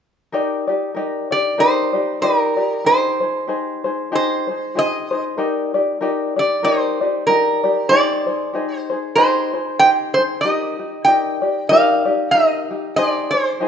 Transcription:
0.32 D#4 G4 A#4 D5
0.67 D#4 G4 D5
0.94 D#4 G4 A#4 D5
1.31 D#4 G4 D5
1.58 D#4 G4 A#4 C5 D5
1.93 D#4 G4 D5
2.21 D#4 G4 A#4 D5
2.56 D#4 G4 D5
2.85 D#4 G4 G#4 C5
3.20 D#4 G#4 C5
3.47 D#4 G4 G#4 C5
3.84 D#4 G#4 C5
4.12 D#4 G4 G#4 C5
4.47 D#4 G#4 C5
4.75 D#4 G4 G#4 C5 D#5
5.11 D#4 G#4 C5
5.37 D#4 G4 A#4 D5
5.74 D#4 G4 D5
6.01 D#4 G4 A#4 D5
6.36 D#4 G4 D5
6.63 D#4 G4 A#4 C5 D5
7.01 D#4 G4 D5
7.27 D#4 G4 A#4 D5
7.64 D#4 G4 D5
7.89 D#4 G4 G#4 C5 D5
8.27 D#4 G#4 C5
8.53 D#4 G4 G#4 C5
8.78 C5
8.90 D#4 G#4 C5
9.15 D#4 G4 G#4 C5
9.54 D#4 G#4 C5
9.79 D#4 G4 G#4 C5 G5
10.14 G#4 C5
10.19 D#4
10.41 D#4 A#4 D#5
10.45 G4
10.79 D#4 G4
11.05 D#4 G4 A#4 D5 G5
11.42 D#4 G4 D5
11.69 D#4 G4 A#4 D5 F5
12.05 D#4 G4 D5
12.31 D#4 G4 A#4 D#5
12.71 D#4 G4
12.96 D#4 G4 G#4 C5 D5
13.31 G#4 C5
13.35 D#4
13.60 D#4 G4 G#4 C5

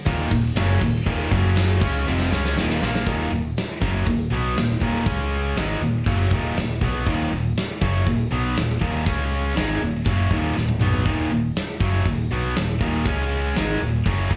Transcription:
0.06 D#1 D#2 A#2 D#3, kick, ride
0.31 D#1 D#2 A#2, kick, ride
0.55 F#1 F#2 C#3 F#3, snare, ride
0.81 D#1 D#2 A#2, kick, ride
1.06 D#1 D#2 A#2 D#3, kick, ride
1.31 F#1 F#2 C#3 F#3, kick, ride
1.56 snare, ride
1.81 C#2 C#3 G#3 C#4, kick, ride
2.06 F1 F2 C3 F3, snare
2.20 snare
2.31 C#2 C#3 G#3 C#4, snare
2.45 snare
2.56 D#1 D#2 A#2 D#3, snare
2.70 snare
2.81 A#1 A#2 F3 A#3, snare
2.95 snare
3.06 D#1 D#2 A#2 D#3, kick, open hi-hat
3.32 D#1 D#2 A#2
3.57 snare, open hi-hat
3.81 F#1 F#2 C#3 F#3, kick
4.06 D#1 D#2 A#2, kick, open hi-hat
4.30 B1 B2 F#3 B3
4.56 D#1 D#2 A#2, snare, open hi-hat
4.80 D#1 D#2 A#2 D#3, kick
5.05 C#2 C#3 G#3 C#4, kick, open hi-hat
5.56 G#1 G#2 D#3 G#3, snare, open hi-hat
5.80 D#1 D#2 A#2
6.06 F#1 F#2 C#3 F#3, kick, open hi-hat
6.31 D#1 D#2 A#2 D#3, kick
6.56 D#1 D#2 A#2, snare, open hi-hat
6.81 B1 B2 F#3 B3, kick
7.07 D#1 D#2 A#2 D#3, kick, open hi-hat
7.31 D#1 D#2 A#2
7.57 snare, open hi-hat
7.81 F#1 F#2 C#3 F#3, kick
8.07 D#1 D#2 A#2, kick, open hi-hat
8.31 B1 B2 F#3 B3
8.57 D#1 D#2 A#2, snare, open hi-hat
8.81 D#1 D#2 A#2 D#3, kick
9.05 C#2 C#3 G#3 C#4, kick, open hi-hat
9.55 G#1 G#2 D#3 G#3, snare, open hi-hat
9.81 D#1 D#2 A#2
10.05 F#1 F#2 C#3 F#3, kick, open hi-hat
10.30 D#1 D#2 A#2 D#3, kick
10.55 D#1 D#2 A#2, snare
10.69 mid tom
10.79 B1 B2 F#3 B3, mid tom
10.94 floor tom
11.05 D#1 D#2 A#2 D#3, kick, open hi-hat
11.31 D#1 D#2 A#2
11.56 snare, open hi-hat
11.80 F#1 F#2 C#3 F#3, kick
12.05 D#1 D#2 A#2, kick, open hi-hat
12.31 B1 B2 F#3 B3
12.56 D#1 D#2 A#2, snare, open hi-hat
12.80 D#1 D#2 A#2 D#3, kick
13.06 C#2 C#3 G#3 C#4, kick, open hi-hat
13.55 G#1 G#2 D#3 G#3, snare, open hi-hat
13.81 D#1 D#2 A#2
14.06 F#1 F#2 C#3 F#3, kick, open hi-hat
14.30 D#1 D#2 A#2 D#3, kick

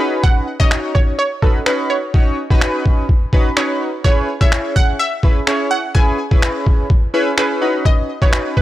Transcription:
Already playing: D#5
0.00 C#4 D#4 F#4 B4
0.23 F#5, kick
0.60 C#4 D#4 F#4 C#5 D#5, kick
0.71 finger snap
0.95 C#5, kick
1.19 C#5
1.42 C#4 D#4 F#4 A4 B4, kick
1.66 C#4 D#4 F#4 B4, finger snap
1.90 C#5
2.14 C#4 D#4 F#4 C#5, kick
2.50 C#4 D#4 F#4 B4, kick
2.61 finger snap
2.86 kick
3.09 kick
3.33 C#4 D#4 F#4 B4, kick
3.57 C#4 D#4 F#4 B4 C#5, finger snap
4.04 C#4 E4 G#4 B4 C#5, kick
4.41 C#4 E4 G#4 C#5 E5, kick
4.52 finger snap
4.76 F#5, kick
4.99 E5
5.23 C#4 E4 G#4 B4, kick
5.47 C#4 E4 G#4 C#5, finger snap
5.71 F#5
5.95 C#4 E4 G#4 B4 G#5, kick
6.31 C#4 E4 G#4 B4, kick
6.42 finger snap
6.67 kick
6.90 kick
7.14 C#4 E4 G#4 B4
7.38 C#4 E4 G#4 B4, finger snap
7.61 C#4 D#4 F#4 B4
7.85 D#5, kick
8.22 C#4 D#4 F#4 B4 C#5, kick
8.33 finger snap
8.57 B4, kick

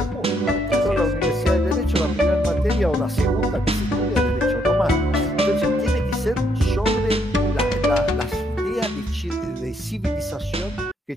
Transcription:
0.00 B3
0.12 G1
0.23 G3 D4 F#4 B4, snare, closed hi-hat
0.47 G1 D4 E5, closed hi-hat
0.71 G3 B3 D4 F#4 A4 D5, closed hi-hat, shaker
0.85 F#1
0.96 D4 C5, closed hi-hat, shaker
1.22 A1 F#4 B4, snare, closed hi-hat, shaker
1.46 D2 E4 C5, kick, closed hi-hat, shaker
1.71 D4, closed hi-hat
1.83 D2
1.95 D3 D4 F#4 C5, snare, closed hi-hat, shaker
2.19 D2 D4 D5, closed hi-hat
2.44 D3 D4 F#4 C5, kick, closed hi-hat, shaker
2.57 C2
2.69 B3, snare, closed hi-hat
2.94 A1 C4, closed hi-hat
3.17 G1 G3 D4 F#4 B4, kick, closed hi-hat, shaker
3.43 B3, closed hi-hat
3.55 G1
3.67 snare, closed hi-hat, shaker
3.91 G1 G3 D4 F#4 B4, closed hi-hat
4.16 B3 B4, kick, snare, closed hi-hat, shaker
4.28 F#1
4.41 D4 C5, closed hi-hat
4.65 A1 F#4 D5, closed hi-hat, shaker
4.88 D2 D3 D4 E4 F#4 C5 F#5, kick, closed hi-hat, shaker
5.14 D4 E5, snare, closed hi-hat
5.26 D2
5.38 D5, snare, closed hi-hat, shaker
5.61 D2 D3 D4 F#4 C5, closed hi-hat
5.86 B4, kick, closed hi-hat, shaker
6.00 C2
6.12 B3, closed hi-hat
6.36 A1 C4, closed hi-hat, shaker
6.60 G1 G3 D4 F#4 B4, kick, closed hi-hat, shaker
6.85 B3 A4, snare
6.97 G1
7.10 snare
7.34 G1 G3 D4 F#4 D5, high tom
7.59 B3 B4, mid tom, shaker
7.71 F#1, mid tom
7.84 D4 D5, mid tom, shaker
7.96 floor tom
8.08 D2 F#4, floor tom
8.21 floor tom
8.32 D2 A4, kick, closed hi-hat
8.57 F#4, closed hi-hat
8.69 D2
8.82 snare, closed hi-hat
9.06 D2, closed hi-hat
9.30 E4, closed hi-hat
9.43 C2
9.56 closed hi-hat
9.79 A1, closed hi-hat
10.04 G1 D4, kick, closed hi-hat
10.29 closed hi-hat
10.41 G1
10.54 snare, closed hi-hat
10.78 G1 F#4, closed hi-hat

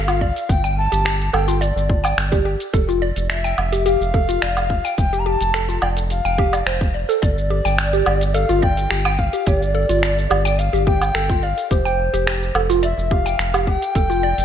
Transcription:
Already playing: G1 F5
0.08 F4, closed hi-hat, low woodblock, shaker
0.21 D5, kick
0.36 closed hi-hat, shaker
0.49 G1 G5, kick, closed hi-hat, shaker
0.64 G5, shaker
0.78 A5
0.92 G1 G4, closed hi-hat, shaker
1.05 G4, finger snap, closed hi-hat, shaker
1.21 shaker
1.33 G1 A4 G5, low woodblock
1.48 F4, closed hi-hat, shaker
1.61 D5, closed hi-hat, shaker
1.76 G1, shaker
1.90 kick
2.04 G5, closed hi-hat, low woodblock, shaker
2.18 G1, finger snap, closed hi-hat, shaker
2.32 G4, kick, closed hi-hat, shaker
2.45 G4
2.60 closed hi-hat, shaker
2.73 F1 A4, kick, closed hi-hat, shaker
2.89 F4, shaker
3.02 D5
3.16 F1, closed hi-hat, shaker
3.30 E5, finger snap, closed hi-hat, shaker
3.44 G5, shaker
3.58 F1, low woodblock
3.72 G4, closed hi-hat, shaker
3.86 G4 F5, closed hi-hat, shaker
4.01 F1, shaker
4.14 A4, kick
4.29 F4, closed hi-hat, shaker
4.42 F1 D5, finger snap, closed hi-hat, shaker
4.57 closed hi-hat, low woodblock, shaker
4.70 kick
4.85 G5, closed hi-hat, shaker
4.98 F1 G5, kick, closed hi-hat, shaker
5.13 G4, shaker
5.19 A#5
5.26 G4 A5
5.41 F1, closed hi-hat, shaker
5.54 A4, finger snap, closed hi-hat, shaker
5.69 F4, shaker
5.82 F1 D5 G5, low woodblock
5.97 closed hi-hat, shaker
6.10 F5, closed hi-hat, shaker
6.25 F1 G5, shaker
6.38 G4, kick
6.53 D5, closed hi-hat, low woodblock, shaker
6.66 F1 C5, finger snap, closed hi-hat, shaker
6.81 kick, closed hi-hat, shaker
6.94 D5
7.09 A4, closed hi-hat, shaker
7.22 G1 D5, kick, closed hi-hat, shaker
7.38 shaker
7.50 G4
7.65 G1 G5, closed hi-hat, shaker
7.79 finger snap, closed hi-hat, shaker
7.93 G4, shaker
8.06 G1 G4, low woodblock
8.21 closed hi-hat, shaker
8.34 A4 F5, closed hi-hat, shaker
8.49 G1 F4, shaker
8.62 D5 G5, kick
8.77 closed hi-hat, shaker
8.91 G1 G4, finger snap, closed hi-hat, shaker
9.05 G5, closed hi-hat, low woodblock, shaker
9.19 F5, kick
9.33 G4, closed hi-hat, shaker
9.46 G1 G4 D5, kick, closed hi-hat, shaker
9.62 shaker
9.75 A4
9.89 G1 F4, closed hi-hat, shaker
10.03 D5, finger snap, closed hi-hat, shaker
10.18 shaker
10.30 G1 G4, low woodblock
10.45 G5, closed hi-hat, shaker
10.59 F5, closed hi-hat, shaker
10.73 G1 G4, shaker
10.87 G4 G5, kick
11.02 closed hi-hat, low woodblock, shaker
11.15 G1 A4, finger snap, closed hi-hat, shaker
11.30 F4, kick, closed hi-hat, shaker
11.43 D5 F5
11.58 closed hi-hat, shaker
11.71 F1 G4 C5, kick, closed hi-hat, shaker
11.85 G5, shaker
12.14 F1 G4, closed hi-hat, shaker
12.27 G4, finger snap, closed hi-hat, shaker
12.43 shaker
12.55 F1 A4, low woodblock
12.70 F4, closed hi-hat, shaker
12.83 D5 E5, closed hi-hat, shaker
12.98 F1, shaker
13.11 G4 F5, kick
13.26 G5, closed hi-hat, shaker
13.39 F1, finger snap, closed hi-hat, shaker
13.54 G4, closed hi-hat, low woodblock, shaker
13.67 G4 G5, kick
13.82 closed hi-hat, shaker
13.95 F1 A4, kick, closed hi-hat, shaker
14.10 F4, shaker
14.23 D5
14.38 F1, closed hi-hat, shaker

